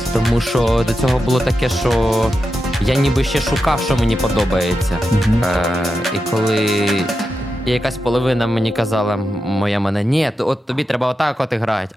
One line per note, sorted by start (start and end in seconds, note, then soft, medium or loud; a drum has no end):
0.00 0.59 F4 loud
0.05 0.12 F1 medium
0.05 0.15 F3 medium
0.05 open hi-hat loud
0.05 cabasa loud
0.15 0.22 F1 medium
0.15 0.23 F3 medium
0.15 closed hi-hat soft
0.15 cabasa soft
0.25 0.33 F4 medium
0.25 kick loud
0.25 clap loud
0.25 closed hi-hat medium
0.25 percussion blips soft
0.25 cabasa medium
0.36 0.43 F1 medium
0.36 0.43 F3 medium
0.36 cabasa soft
0.46 open hi-hat loud
0.46 percussion blips medium
0.46 cabasa medium
0.57 0.64 F1 medium
0.57 0.67 F4 medium
0.57 closed hi-hat soft
0.57 cabasa soft
0.67 0.75 F3 medium
0.67 7.28 C4 medium
0.67 0.82 C4 medium
0.67 0.74 F4 loud
0.67 7.28 C5 medium
0.67 kick loud
0.67 closed hi-hat medium
0.67 percussion blips soft
0.67 cabasa medium
0.78 0.84 F3 medium
0.78 0.88 F3 medium
0.78 closed hi-hat soft
0.78 cabasa soft
0.88 0.95 F1 medium
0.88 0.95 F3 medium
0.88 open hi-hat loud
0.88 percussion blips medium
0.88 cabasa medium
0.98 1.05 F1 medium
0.98 1.05 F3 medium
0.98 1.10 F3 medium
0.98 1.05 D#4 medium
0.98 closed hi-hat medium
0.98 cabasa soft
1.09 1.19 F#3 medium
1.09 1.15 D#4 medium
1.09 1.15 D#4 loud
1.09 kick loud
1.09 clap loud
1.09 closed hi-hat medium
1.09 cabasa soft
1.19 1.26 F1 medium
1.19 1.26 F3 medium
1.19 percussion blips soft
1.19 cabasa soft
1.30 1.36 F3 medium
1.30 1.37 F3 medium
1.30 open hi-hat loud
1.30 cabasa medium
1.39 1.47 F1 medium
1.39 1.50 F3 medium
1.39 2.25 F4 loud
1.39 closed hi-hat medium
1.39 percussion blips medium
1.39 cabasa soft
1.50 1.65 C4 medium
1.50 kick loud
1.50 closed hi-hat medium
1.50 cabasa medium
1.61 1.72 F3 medium
1.61 cabasa soft
1.70 1.78 F2 medium
1.70 1.81 F#3 medium
1.70 open hi-hat loud
1.70 percussion blips soft
1.70 cabasa loud
1.81 1.88 F#1 medium
1.81 1.88 F3 medium
1.81 closed hi-hat soft
1.81 cabasa soft
1.92 1.99 F3 medium
1.92 kick loud
1.92 clap loud
1.92 closed hi-hat medium
1.92 percussion blips medium
1.92 cabasa medium
2.02 2.09 C2 medium
2.02 2.12 F3 medium
2.02 cabasa soft
2.12 open hi-hat medium
2.12 cabasa loud
2.23 2.29 C2 medium
2.23 2.35 F3 medium
2.23 closed hi-hat soft
2.23 percussion blips soft
2.23 cabasa soft
2.33 2.43 F#3 medium
2.33 2.40 A#4 loud
2.33 kick loud
2.33 closed hi-hat medium
2.33 cabasa soft
2.43 2.50 F3 medium
2.43 2.50 C4 medium
2.43 closed hi-hat soft
2.43 percussion blips medium
2.43 cabasa soft
2.53 2.60 F1 loud
2.53 2.61 F3 medium
2.53 2.60 C4 medium
2.53 open hi-hat loud
2.53 cabasa medium
2.64 2.71 F1 medium
2.64 2.74 F3 medium
2.64 2.71 A#3 medium
2.64 2.71 C4 medium
2.64 closed hi-hat medium
2.64 cabasa soft
2.74 2.81 A#3 medium
2.74 2.81 G#4 loud
2.74 kick loud
2.74 clap loud
2.74 closed hi-hat medium
2.74 percussion blips soft
2.74 cabasa soft
2.85 2.91 C2 medium
2.85 2.97 F3 medium
2.85 2.91 C4 medium
2.85 cabasa soft
2.95 3.05 F#3 medium
2.95 3.02 A#3 medium
2.95 3.02 C4 medium
2.95 open hi-hat medium
2.95 percussion blips medium
2.95 cabasa loud
3.05 3.12 C2 medium
3.05 3.12 F3 medium
3.05 3.12 A#3 medium
3.05 3.90 A#4 loud
3.05 closed hi-hat medium
3.05 cabasa soft
3.16 3.23 F3 medium
3.16 kick loud
3.16 closed hi-hat medium
3.16 cabasa soft
3.26 3.36 F3 medium
3.26 percussion blips soft
3.26 cabasa soft
3.36 3.43 F1 medium
3.36 3.43 A#3 medium
3.36 open hi-hat loud
3.36 cabasa loud
3.46 3.53 F1 medium
3.46 3.59 F3 medium
3.46 3.53 A#3 medium
3.46 closed hi-hat medium
3.46 percussion blips medium
3.46 cabasa soft
3.57 3.67 F#3 medium
3.57 kick loud
3.57 clap loud
3.57 closed hi-hat medium
3.57 cabasa soft
3.67 3.74 F1 medium
3.67 3.75 F3 medium
3.67 cabasa soft
3.78 3.85 F3 medium
3.78 open hi-hat medium
3.78 percussion blips soft
3.78 cabasa loud
3.88 3.95 F1 medium
3.88 3.98 F3 medium
3.88 closed hi-hat medium
3.88 cabasa soft
3.98 4.05 A#4 loud
3.98 kick loud
3.98 closed hi-hat medium
3.98 percussion blips medium
3.98 cabasa medium
4.09 4.21 F3 medium
4.09 4.15 C4 medium
4.09 closed hi-hat soft
4.09 cabasa soft
4.19 4.26 F1 loud
4.19 4.29 F#3 medium
4.19 4.26 C4 medium
4.19 open hi-hat loud
4.19 cabasa medium
4.29 4.36 F1 medium
4.29 4.37 F3 medium
4.29 4.36 C4 medium
4.29 closed hi-hat medium
4.29 percussion blips soft
4.29 cabasa soft
4.40 4.47 F3 medium
4.40 4.46 G#4 loud
4.40 kick loud
4.40 clap loud
4.40 closed hi-hat medium
4.40 cabasa soft
4.50 4.57 F1 medium
4.50 4.60 F3 medium
4.50 4.57 C4 medium
4.50 percussion blips medium
4.50 cabasa soft
4.61 4.67 C4 medium
4.61 open hi-hat medium
4.61 cabasa medium
4.71 4.78 F1 medium
4.71 4.83 F3 medium
4.71 5.56 A#4 loud
4.71 closed hi-hat medium
4.71 cabasa soft
4.81 4.91 F#3 medium
4.81 kick loud
4.81 closed hi-hat medium
4.81 percussion blips soft
4.81 cabasa soft
4.91 4.99 F3 medium
4.91 cabasa soft
5.02 5.09 F2 medium
5.02 5.09 F3 medium
5.02 open hi-hat loud
5.02 percussion blips medium
5.02 cabasa medium
5.12 5.19 F#1 medium
5.12 5.22 F3 medium
5.12 closed hi-hat medium
5.12 cabasa soft
5.23 kick loud
5.23 clap loud
5.23 closed hi-hat medium
5.23 cabasa medium
5.32 5.40 C2 medium
5.32 5.45 F3 medium
5.32 percussion blips soft
5.32 cabasa soft
5.43 5.53 F#3 medium
5.43 open hi-hat medium
5.43 cabasa loud
5.54 5.60 C2 medium
5.54 5.61 F3 medium
5.54 closed hi-hat medium
5.54 percussion blips medium
5.54 cabasa soft
5.64 5.71 F3 medium
5.64 5.71 C5 loud
5.64 closed hi-hat medium
5.64 cabasa soft
5.74 5.84 F3 medium
5.74 5.81 F4 medium
5.74 closed hi-hat soft
5.74 cabasa soft
5.84 5.91 F4 medium
5.84 open hi-hat loud
5.84 percussion blips soft
5.84 cabasa loud
5.95 6.07 F3 medium
5.95 6.02 F4 medium
5.95 closed hi-hat medium
5.95 cabasa soft
6.05 6.15 F#3 medium
6.05 6.12 D#5 loud
6.05 clap loud
6.05 closed hi-hat medium
6.05 percussion blips medium
6.05 cabasa soft
6.16 6.23 F3 medium
6.16 6.22 F4 medium
6.16 closed hi-hat soft
6.16 cabasa soft
6.26 6.33 F3 medium
6.26 6.33 F4 medium
6.26 open hi-hat medium
6.26 cabasa medium
6.36 6.46 F3 medium
6.36 7.21 F5 loud
6.36 closed hi-hat medium
6.36 percussion blips soft
6.36 cabasa soft
6.47 closed hi-hat medium
6.47 cabasa soft
6.57 6.67 F3 medium
6.57 closed hi-hat soft
6.57 percussion blips medium
6.57 cabasa soft
6.67 6.77 F4 loud
6.67 open hi-hat loud
6.67 cabasa medium
6.77 6.85 F#3 medium
6.77 closed hi-hat medium
6.77 cabasa soft
6.88 6.95 G#3 medium
6.88 clap loud
6.88 closed hi-hat medium
6.88 percussion blips soft
6.88 cabasa medium
6.98 7.03 F3 loud
6.98 snare medium
6.98 closed hi-hat soft
6.98 cabasa soft
7.09 snare medium
7.09 open hi-hat medium
7.09 percussion blips medium
7.09 cabasa medium
7.19 7.26 G#3 medium
7.19 snare medium
7.19 closed hi-hat medium
7.19 cabasa soft
7.30 9.62 C4 medium
7.30 9.62 F4 medium
7.30 9.62 C5 medium
7.30 impact medium
7.50 9.62 C5 medium
7.60 9.62 F5 medium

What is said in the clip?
Тому що до цього було таке, що я ніби ще шукав, що мені подобається. Угу. Е, І коли і якась половина мені казала, моя мене, ні, то от тобі треба отак от грати,